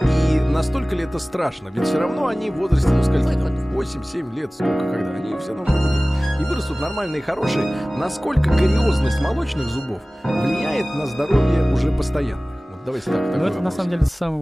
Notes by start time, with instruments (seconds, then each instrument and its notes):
0.01 fingered electric bass B1, upright piano F#3 A#3 C#4
0.06 upright piano D#4
1.77 upright piano F#3 A#3 C#4
1.82 upright piano D#4
2.72 fingered electric bass C2
2.83 fingered electric bass B1, upright piano F#3 A#3 C#4
2.88 upright piano D#4
4.60 upright piano F#3 A#3 C#4 F5
4.65 upright piano D#4
4.97 upright piano D#5
5.32 upright piano C#5
5.67 upright piano C#2 F3 G#3 C4, fingered electric bass C#2, violin section F6
5.72 upright piano D#4
6.23 violin section G#6
6.37 violin section F6
6.76 violin section F6
7.42 upright piano C#2 F3 G#3 C4, violin section D#6
7.47 upright piano D4
7.54 upright piano D#4
8.36 fingered electric bass D2
8.48 upright piano C#2 F3 G#3 C4, fingered electric bass C#2
8.52 upright piano D#4, violin section F6
9.05 violin section G#6
9.57 violin section F6
10.24 upright piano C#2 F3 G#3 C4, violin section D#6
10.29 upright piano D#4
10.36 upright piano F4
11.30 fingered electric bass B1, upright piano F#3 A#3 C#4
11.35 upright piano D#4
13.06 upright piano F#3 A#3 C#4
13.11 upright piano D#4
14.01 fingered electric bass C2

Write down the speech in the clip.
и настолько ли это страшно? Ведь все равно они в возрасте, ну, скольки там, Выпадут. 8-7 лет, сколько, когда, они все равно выпадут и вырастут нормальные, хорошие. Насколько кариозность молочных зубов влияет на здоровье уже постоянных? Вот давайте так, такой Ну, это на вопрос. самом деле самый